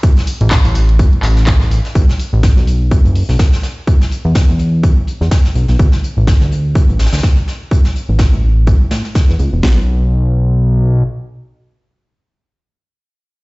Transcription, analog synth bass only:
X:1
M:4/4
L:1/16
Q:"Swing 16ths" 1/4=125
K:Amix
V:1 name="Analog synth bass" clef=bass
z3 A,,,2 A,,,3 E,,, z A,,,4- A,,, z | B,,, z2 A,,,2 B,,,4 F,,,2 B,,, z4 | z3 E,,2 E,,4 z2 E,, z2 B,,, B,,, | D,, z2 A,,,2 D,,4 A,,,2 D,, z4 |
z3 A,,,2 A,,,4 z A,, z2 E,, C,, E,,, | B,,,12 z4 | z16 |]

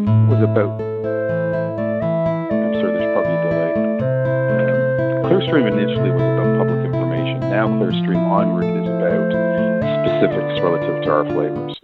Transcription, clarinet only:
X:1
M:4/4
L:1/16
Q:1/4=62
K:Am
V:1 name="Clarinet"
z4 c3 d e2 d6 | c4- c A B2 A6 z2 | z4 c4 e2 d6 |]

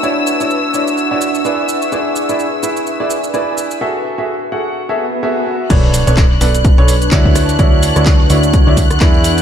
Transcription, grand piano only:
X:1
M:4/4
L:1/16
Q:"Swing 16ths" 1/4=127
K:Bdor
V:1 name="Grand piano"
[EFcd]3 [EFcd] z2 [EFcd]3 [EFcd] z2 [EGBd]4 | [EGBd]3 [EGBd] z2 [EGBe]3 [EGBd] z2 [EGBd]4 | [FGAe]3 [FGAe] z2 [FGAf]3 [FGAe] z2 [FGAe]4 | [DABc]3 [DABc] z2 [DABd]3 [DABc] z2 [EFcd]4 |
[EFcd]3 [EFcd] z2 [EFcd]3 [EFcd] z2 [EGBd]4 |]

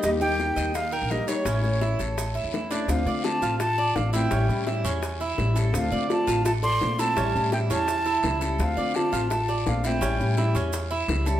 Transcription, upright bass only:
X:1
M:4/4
L:1/16
Q:1/4=168
K:Dm
V:1 name="Upright bass" clef=bass
_E,,6 E,,4- E,, B,,,2 z3 | A,,,6 A,,,4- A,,, E,,2 z3 | D,,2 D,4 A,,,6 A,,,4 | A,,,2 A,,4 E,,6 A,,,4 |
D,,2 D,4 A,,,6 B,,,4 | A,,,2 A,,4 E,,6 ^C,,4 | D,,2 D,4 A,,,6 B,,,4 | A,,,2 A,,4 E,,6 ^C,,4 |]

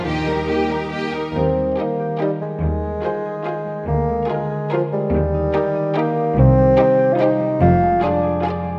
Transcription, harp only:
X:1
M:3/4
L:1/8
Q:1/4=144
K:Eb
V:1 name="Harp"
[E,B] G, B G, B E | E, G, B G B G, | E, A, c A c A, | D, A, B A B A, |
E, E G e G E | [K:Cm] C, G, c G c G, | F,, A, d A d A, |]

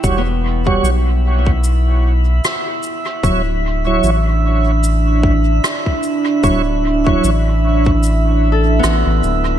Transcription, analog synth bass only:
X:1
M:4/4
L:1/16
Q:"Swing 16ths" 1/4=75
K:D
V:1 name="Analog synth bass" clef=bass
E,,,4 B,,,8 z4 | D,,,4 A,,,8 z4 | D,,,4 A,,,8 A,,, A,,, D,,,2 |]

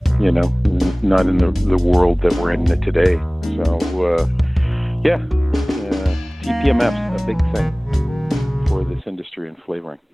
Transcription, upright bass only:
X:1
M:4/4
L:1/8
Q:"Swing 16ths" 1/4=80
K:D#phr
V:1 name="Upright bass" clef=bass
B,,,2 A,,, G,,, F,,,2 G,,,2 | D,,2 C,, B,,, A,,,2 C,, C,, | D,,2 A,,,2 A,,,2 B,,,2 |]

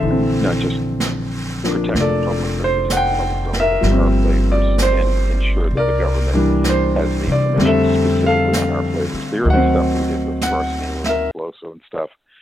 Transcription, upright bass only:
X:1
M:4/4
L:1/8
Q:"Swing" 1/4=64
K:Bblyd
V:1 name="Upright bass" clef=bass
B,,,4 F,,,4 | G,,,4 C,,3 C, | F,,3 z D,,4 |]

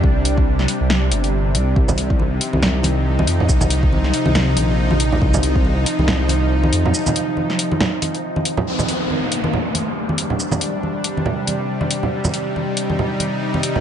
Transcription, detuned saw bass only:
X:1
M:4/4
L:1/16
Q:"Swing 16ths" 1/4=139
K:Cm
V:1 name="Detuned saw bass" clef=bass
C,,6 z C,,3 G,,,4 C,,2 | C,,6 z C,,6- C,, F,,2 | C,,6 z C,,3 B,,,6 | C,,6 z C,,6- C,, F,,2 |
z16 | z16 | z16 | z16 |]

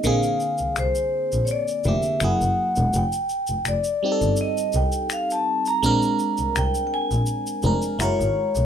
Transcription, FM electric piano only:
X:1
M:4/4
L:1/8
Q:"Swing 16ths" 1/4=83
K:Bbmix
V:1 name="FM electric piano"
[D,B,CA]4 z [D,B,CG] [_G,B,_FA]2 | z3 [G,CEG=A]4 z | [A,CDB]4 z [A,CDB] [A,_F_GB]2 |]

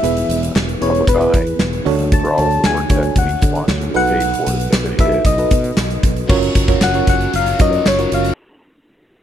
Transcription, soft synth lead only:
X:1
M:4/4
L:1/8
Q:1/4=115
K:Bmix
V:1 name="Soft synth lead"
e2 z c B3 z | a2 g2 f2 z f- | f2 z e d3 z | [K:F#] z2 f f e d c e |]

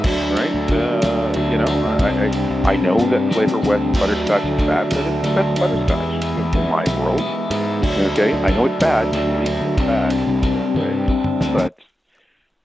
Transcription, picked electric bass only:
X:1
M:6/8
L:1/16
Q:3/8=62
K:Dlyd
V:1 name="Picked electric bass" clef=bass
D,,2 z D,,2 z D,,2 D,,3 D,, | =C,,3 C,,2 z =G,,2 z2 D,,2 | D,,2 z D,,2 z D,,2 D,,3 B,,, | E,,3 E,,2 z B,,,2 z2 G,,2 |
D,,2 z D,,2 z D,,2 D,,3 D,, | =C,,3 C,,2 z =G,,2 z2 D,,2 |]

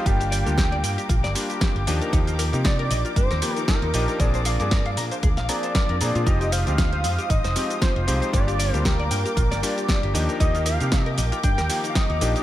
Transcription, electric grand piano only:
X:1
M:4/4
L:1/16
Q:"Swing 16ths" 1/4=116
K:Eb
V:1 name="Electric grand piano"
[G,B,DFG]3 [G,B,DFG]6- [G,B,DFG] [G,B,DFG]4 [F,B,DEG]2 | [F,B,EG]3 [F,B,EG]6- [F,B,EG] [E,F,B,G]4 [F,B,DEG]2 | [F,B,CDA]3 [F,B,CDA]6- [F,B,CDA] [F,B,CDA]4 [F,B,CDA]2 | [F,A,CEG]3 [F,A,CEG]6- [F,A,CEG] [F,A,CEG]4 [F,A,CEG]2 |
[G,B,DFG]3 [G,B,DFG]6- [G,B,DFG] [G,B,DFG]4 [F,B,DEG]2 | [F,B,EG]3 [F,B,EG]6- [F,B,EG] [E,F,B,G]4 [F,B,DEG]2 |]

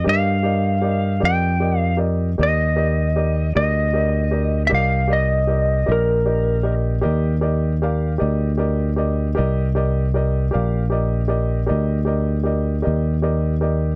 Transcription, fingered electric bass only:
X:1
M:12/8
L:1/8
Q:3/8=52
K:Cm
V:1 name="Fingered electric bass" clef=bass
G,,3 F,,3 E,,3 D,,3 | C,,3 B,,,3 E,,3 D,,3 | C,,3 B,,,3 D,,3 E,,3 |]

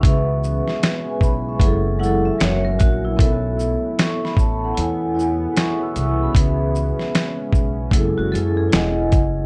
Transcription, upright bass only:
X:1
M:4/4
L:1/16
Q:"Swing 16ths" 1/4=76
K:E
V:1 name="Upright bass" clef=bass
C,,3 z3 B,,,2 F,,,4 F,,,2 ^A,,,2 | B,,,3 z3 A,,,2 E,,4 z2 =C,,2 | C,,3 z3 B,,,2 F,,, F,,, F,,2 E,,,2 F,,,2 |]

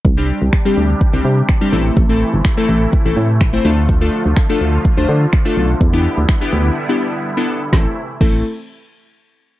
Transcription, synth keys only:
X:1
M:4/4
L:1/16
Q:1/4=125
K:Am
V:1 name="Synth keys"
z [G,CDG]2 z2 [G,CDG]2 z2 [G,CDG]2 z2 [G,CDG] [A,CEA]2 | z [A,CEA]2 z2 [A,CEA]2 z2 [A,CEA]2 z2 [A,CEc] [A,DFA]2 | z [A,DFA]2 z2 [A,DFA]2 z2 [A,DFc]2 z2 [A,DFA]2 z | z [B,DEG]2 z2 [B,DEG]2 z2 [B,DEG]2 z2 [B,DEA]2 z |
[A,CEA] z3 [A,CEA]2 z8 z2 |]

